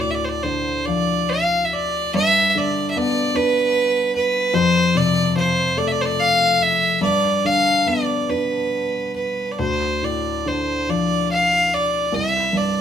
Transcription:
Already playing: felt piano D2
0.00 felt piano A2, fiddle D5
0.11 fiddle E5
0.15 fiddle D5
0.24 fiddle C5
0.29 fiddle D5
0.43 felt piano D3, fiddle C5
0.85 felt piano F3, fiddle D5
1.29 fiddle F5
1.65 fiddle E5
1.73 fiddle D5
2.14 felt piano G2, fiddle E5
2.50 fiddle E5
2.55 felt piano D3, fiddle D5
2.90 fiddle E5
2.96 felt piano B3, fiddle D5
3.35 felt piano D4, fiddle B4
4.15 fiddle B4
4.54 felt piano F2, fiddle C5
4.95 felt piano C3, fiddle D5
5.36 felt piano F3, fiddle C5
5.77 felt piano A3, fiddle D5
5.87 fiddle E5
5.92 fiddle D5
6.01 fiddle C5
6.05 fiddle D5
6.20 fiddle F5
6.62 fiddle E5
7.01 felt piano G2, fiddle D5
7.45 felt piano D3, fiddle F5
7.87 felt piano B3, fiddle D5
8.30 felt piano D4, fiddle B4
9.16 fiddle B4
9.51 fiddle D5
9.59 felt piano D2, fiddle C5
10.02 felt piano A2, fiddle D5
10.46 felt piano D3, fiddle C5
10.89 felt piano F3, fiddle D5
11.31 fiddle F5
11.74 fiddle D5
12.12 felt piano C2, fiddle E5
12.53 felt piano G2
12.57 fiddle D5

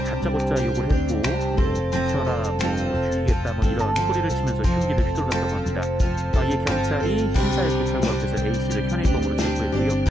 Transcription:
Already playing: fretless electric bass C2, steel-string acoustic guitar C3 G3 C4 D4 G4, mandolin G3 G4 D5 G5
0.05 shaker
0.22 fretless electric bass C2, mandolin D5
0.39 finger snap, shaker
0.56 steel-string acoustic guitar G3 C4 D4, mandolin G4, shaker
0.60 steel-string acoustic guitar G4
0.75 shaker
0.89 fretless electric bass D2, steel-string acoustic guitar C4 D4 G4, mandolin G5, kick
1.09 shaker
1.23 fretless electric bass C2, steel-string acoustic guitar C3 G3 C4 D4 G4, mandolin G4, finger snap, shaker
1.41 shaker
1.57 fretless electric bass F1, mandolin C4, steel-string acoustic guitar C4 F4 A4, kick
1.75 shaker
1.92 steel-string acoustic guitar F3 C4 F4 A4, mandolin C4, shaker
2.09 shaker
2.25 steel-string acoustic guitar C4 F4 A4, mandolin A4
2.44 shaker
2.59 steel-string acoustic guitar F3 C4 F4 A4, mandolin F4, finger snap, shaker
2.77 shaker
2.94 fretless electric bass F1, mandolin A4
3.12 shaker
3.28 steel-string acoustic guitar F3 C4 F4 A4, mandolin F4, kick, shaker
3.47 shaker
3.62 fretless electric bass G1, steel-string acoustic guitar C4 F4 A4, mandolin G5, kick, shaker
3.79 mandolin A5, shaker
3.96 steel-string acoustic guitar F3 C4 F4 A4, mandolin F4, finger snap, shaker
4.13 shaker
4.29 fretless electric bass C2, steel-string acoustic guitar C4 F4 A4, mandolin A4, shaker
4.47 shaker
4.64 fretless electric bass F1, steel-string acoustic guitar F3 C4 F4 A4, mandolin C4, kick, shaker
4.81 shaker
4.98 steel-string acoustic guitar C4 F4 A4, mandolin A4, kick
5.15 shaker
5.31 steel-string acoustic guitar F3 C4 F4 A4, mandolin F4, finger snap, shaker
5.49 shaker
5.66 fretless electric bass F1, mandolin A4, shaker
5.82 finger snap, shaker
6.00 steel-string acoustic guitar F3 C4 F4 A4, mandolin F4, kick, shaker
6.17 shaker
6.33 fretless electric bass F1, steel-string acoustic guitar C4 F4 A4, mandolin A5, kick, shaker
6.51 shaker
6.67 fretless electric bass G1, steel-string acoustic guitar F3 C4 F4 A4, mandolin F4, finger snap, shaker
6.84 shaker
7.00 fretless electric bass G1, steel-string acoustic guitar C4 F4 A4, mandolin A4
7.18 shaker
7.34 fretless electric bass C2, steel-string acoustic guitar C3 G3 C4 D4 G4, tonewheel organ D3 G3 C4, mandolin G3 G5, kick, crash
7.52 shaker
7.70 mandolin G4, shaker
7.86 shaker
8.02 steel-string acoustic guitar G3 C4 D4 G4, mandolin D5, snare, shaker
8.20 shaker
8.37 fretless electric bass C2, mandolin G5, shaker
8.54 shaker
8.71 mandolin G4, shaker
8.89 shaker
9.03 fretless electric bass D2, steel-string acoustic guitar C4 D4 G4, mandolin D5, kick, shaker
9.22 shaker
9.38 steel-string acoustic guitar G3 C4 D4 G4, mandolin G5, snare, shaker
9.55 shaker
9.72 fretless electric bass G1, steel-string acoustic guitar C4 D4 G4, mandolin D5
9.90 shaker
10.06 steel-string acoustic guitar C3

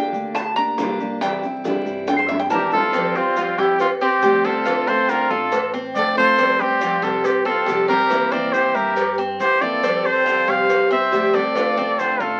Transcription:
Already playing: steel-string acoustic guitar D3 A#3 D4 G4, cuban tres G5
0.13 upright bass D2, maracas
0.34 cuban tres A5, muted steel-string acoustic guitar stroke, high bongo, maracas
0.56 steel-string acoustic guitar A#3 D4 G4, cuban tres A#5, maracas
0.77 upright bass C2, steel-string acoustic guitar D3 A#3 D4 G4, high bongo, low bongo, maracas
0.99 steel-string acoustic guitar A#3 D4 G4, maracas
1.21 steel-string acoustic guitar C3 E3 G3 C4 E4, cuban tres G5, high bongo, maracas
1.43 steel-string acoustic guitar G3 C4 E4, high bongo, maracas
1.64 steel-string acoustic guitar C3 E3 G3 C4 E4, high bongo, maracas
1.85 upright bass G2, high bongo, maracas
2.07 cuban tres G5, muted steel-string acoustic guitar stroke, high bongo, maracas
2.19 cuban tres C5
2.28 steel-string acoustic guitar G3 C4 E4, cuban tres E5, high bongo, maracas
2.39 cuban tres G5
2.49 upright bass F2, steel-string acoustic guitar C3 E3 G3 C4 E4, flute G4, trumpet A#4, cuban tres A5, low bongo, maracas
2.71 steel-string acoustic guitar G3 C4 E4, flute F4, trumpet A4, low bongo, maracas
2.93 steel-string acoustic guitar F3 G3 C4 G4, cuban tres C4, cowbell, maracas
3.15 steel-string acoustic guitar G3 C4 G4, flute C4, trumpet F4, maracas
3.36 steel-string acoustic guitar F3 G3 C4 G4, cuban tres F4, cowbell, maracas
3.58 upright bass F2, flute E4, cuban tres G4, trumpet G4, cowbell, maracas
3.79 flute C4, trumpet F4, muted steel-string acoustic guitar stroke, cowbell, maracas
4.01 flute C4, cuban tres C4, trumpet G4, maracas
4.22 upright bass D2, steel-string acoustic guitar F3 G3 C4 G4, cuban tres G4, cowbell, maracas
4.44 steel-string acoustic guitar G3 C4 G4, cuban tres C4, flute F4, trumpet A4, cowbell, maracas
4.65 steel-string acoustic guitar D3 A3 C4 F4, cuban tres F4, cowbell, maracas
4.87 steel-string acoustic guitar A3 C4 F4, cuban tres C4, flute A4, trumpet C5, maracas
5.09 steel-string acoustic guitar D3 A3 C4 F4, flute F4, trumpet A#4, cowbell, maracas
5.30 upright bass A1, cuban tres F4, flute F4, trumpet A4, maracas
5.52 cuban tres A4, muted steel-string acoustic guitar stroke, cowbell, maracas
5.74 cuban tres C4, maracas
5.95 upright bass F1, steel-string acoustic guitar D3 A3 C4 F4, flute A4, trumpet D5, cowbell, maracas
6.16 steel-string acoustic guitar A3 C4 F4, cuban tres F4, flute A4, trumpet C5, maracas
6.38 steel-string acoustic guitar F3 G3 C4 G4, cuban tres C4, cowbell, maracas
6.60 steel-string acoustic guitar G3 C4 G4, flute C4, trumpet G4, maracas
6.81 steel-string acoustic guitar F3 G3 C4 G4, cuban tres F4, cowbell, maracas
7.02 upright bass C2, flute F4, cuban tres G4, trumpet A4, cowbell, maracas
7.24 flute C4, trumpet G4, muted steel-string acoustic guitar stroke, cowbell, maracas
7.45 cuban tres C4, flute F4, trumpet A4, maracas
7.66 upright bass C2, steel-string acoustic guitar F3 G3 C4 G4, cuban tres G4, cowbell, maracas
7.88 steel-string acoustic guitar G3 C4 G4, cuban tres C4, flute G4, trumpet A#4, cowbell, maracas
8.10 steel-string acoustic guitar C3 E3 A#3 C4 E4, cuban tres E4, cowbell, maracas
8.32 steel-string acoustic guitar E3 A#3 C4 E4, cuban tres C4, flute A#4, trumpet D5, maracas
8.53 steel-string acoustic guitar E3 A#3 C4 E4, flute G4, trumpet C5, cowbell, maracas
8.75 upright bass G2, cuban tres E4, flute G4, trumpet A#4, maracas
8.96 cuban tres G4, muted steel-string acoustic guitar stroke, cowbell, maracas
9.18 cuban tres C4, maracas
9.40 upright bass F2, steel-string acoustic guitar E3 A#3 C4 E4, flute G4, trumpet C5, cowbell, maracas
9.61 steel-string acoustic guitar E3 A#3 C4 E4, cuban tres F4, flute A4, trumpet D5, maracas
9.83 steel-string acoustic guitar F3 G3 C4 G4, cuban tres C4, cowbell, maracas
10.04 steel-string acoustic guitar G3 C4 G4, flute A4, trumpet C5, maracas
10.25 steel-string acoustic guitar F3 G3 C4 G4, cuban tres F4, cowbell, maracas
10.47 upright bass C2, cuban tres G4, flute C5, trumpet F5, cowbell, maracas
10.69 muted steel-string acoustic guitar stroke, cowbell, maracas
10.90 cuban tres C4, flute C5, trumpet E5, maracas
11.11 upright bass D2, steel-string acoustic guitar F3 G3 C4 G4, cuban tres G4, cowbell, maracas
11.33 steel-string acoustic guitar G3 C4 G4, cuban tres C4, flute A4, trumpet D5, cowbell, maracas
11.55 steel-string acoustic guitar D3 A3 C4 F4, cuban tres F4, cowbell, maracas
11.77 steel-string acoustic guitar A3 C4 F4, cuban tres C4, maracas
11.99 steel-string acoustic guitar D3 A3 C4 F4, flute A4, trumpet C5, cowbell, maracas
12.20 upright bass A1, cuban tres F4, flute F4, trumpet A4, maracas

